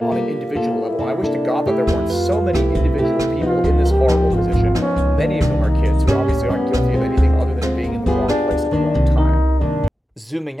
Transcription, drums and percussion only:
1.87 kick, cross-stick, closed hi-hat
2.10 closed hi-hat
2.31 closed hi-hat
2.53 kick, cross-stick, closed hi-hat
2.75 kick, closed hi-hat
2.97 closed hi-hat
3.19 cross-stick, closed hi-hat
3.42 kick, closed hi-hat
3.64 kick, closed hi-hat
3.87 closed hi-hat
4.08 cross-stick, closed hi-hat
4.30 kick, closed hi-hat
4.52 kick, closed hi-hat
4.75 cross-stick, closed hi-hat
4.97 closed hi-hat
5.19 kick, closed hi-hat
5.41 kick, cross-stick, closed hi-hat
5.63 closed hi-hat
5.85 closed hi-hat
6.07 kick, cross-stick, closed hi-hat
6.29 kick, closed hi-hat
6.51 closed hi-hat
6.73 cross-stick, closed hi-hat
6.95 kick, closed hi-hat
7.17 kick, closed hi-hat
7.40 closed hi-hat
7.61 cross-stick, closed hi-hat
7.84 kick, closed hi-hat
8.06 kick, closed hi-hat
8.28 cross-stick, closed hi-hat
8.51 closed hi-hat
8.73 kick, closed hi-hat

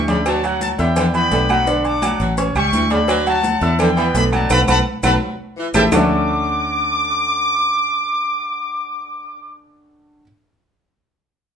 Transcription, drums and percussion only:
0.08 low conga, low agogo, maracas
0.26 cowbell, low agogo, claves, maracas
0.43 high conga, low agogo, maracas
0.61 cowbell, high conga, maracas
0.79 cowbell, maracas
0.96 cowbell, high conga, low conga, low agogo, claves, maracas
1.14 high conga, low agogo, maracas
1.31 cowbell, high conga, low timbale, low agogo, maracas
1.49 high conga, low agogo, claves, maracas
1.67 cowbell, maracas
1.84 high conga, low agogo, maracas
2.02 cowbell, high conga, low agogo, claves, maracas
2.20 cowbell, high conga, maracas
2.38 cowbell, high conga, low agogo, maracas
2.55 high conga, low agogo, claves, maracas
2.73 cowbell, high conga, maracas
2.90 cowbell, high conga, low agogo, maracas
3.08 cowbell, high conga, low agogo, claves, maracas
3.26 high conga, low agogo, maracas
3.43 cowbell, high conga, maracas
3.61 cowbell, maracas
3.79 cowbell, high conga, low conga, low agogo, claves, maracas
3.97 low agogo, maracas
4.15 cowbell, high conga, low timbale, low agogo, maracas
4.33 high conga, low agogo, claves, maracas
4.50 cowbell, high conga, high timbale, claves, maracas
4.68 cowbell, high conga, high timbale, claves, maracas
5.03 cowbell, high conga, high timbale, claves, maracas
5.74 cowbell, high conga, high timbale, claves, maracas
5.92 low bongo, low conga, low timbale, claves, maracas

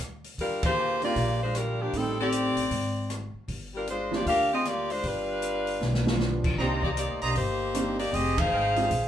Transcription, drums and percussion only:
0.24 open hi-hat
0.38 kick, open hi-hat
0.63 kick, ride
1.02 open hi-hat
1.16 kick, open hi-hat
1.55 cross-stick, closed hi-hat
1.93 kick, open hi-hat
2.32 closed hi-hat
2.57 open hi-hat
2.71 kick, open hi-hat
3.10 cross-stick, closed hi-hat
3.48 kick, open hi-hat
3.87 closed hi-hat
4.13 snare
4.26 kick, open hi-hat
4.65 cross-stick, closed hi-hat
4.90 open hi-hat
5.04 kick, open hi-hat
5.42 closed hi-hat
5.67 open hi-hat
5.81 snare
5.94 snare
6.07 snare
6.20 snare
6.44 kick, crash
6.58 kick, snare
6.83 kick
6.97 closed hi-hat
7.21 open hi-hat
7.35 kick, open hi-hat
7.75 cross-stick, closed hi-hat
7.99 open hi-hat
8.13 kick, open hi-hat
8.38 kick, ride
8.76 open hi-hat
8.90 kick, open hi-hat

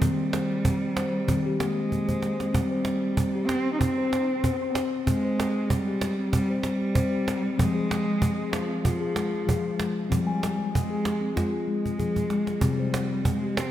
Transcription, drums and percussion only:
0.02 cajon bass
0.33 cajon slap
0.51 cajon slap
0.65 cajon bass
0.97 cajon slap
1.28 cajon bass
1.47 cajon slap
1.60 cajon slap
1.92 cajon bass
2.09 cajon bass
2.22 cajon slap
2.40 cajon slap
2.54 cajon bass
2.85 cajon slap
3.17 cajon bass
3.49 cajon slap
3.81 cajon bass
4.13 cajon slap
4.29 cajon slap
4.44 cajon bass
4.75 cajon slap
5.07 cajon bass
5.40 cajon slap
5.70 cajon bass
6.01 cajon slap
6.33 cajon bass
6.63 cajon slap
6.82 cajon slap
6.95 cajon bass
7.28 cajon slap
7.59 cajon bass
7.91 cajon slap
8.22 cajon bass
8.53 cajon slap
8.85 cajon bass
9.16 cajon slap
9.34 cajon slap
9.49 cajon bass
9.80 cajon slap
10.12 cajon bass
10.43 cajon slap
10.75 cajon bass
11.05 cajon slap
11.37 cajon bass, cajon slap
11.86 cajon bass
11.99 cajon bass
12.16 cajon bass
12.30 cajon slap
12.47 cajon slap
12.61 cajon bass
12.94 cajon slap
13.25 cajon bass
13.57 cajon slap

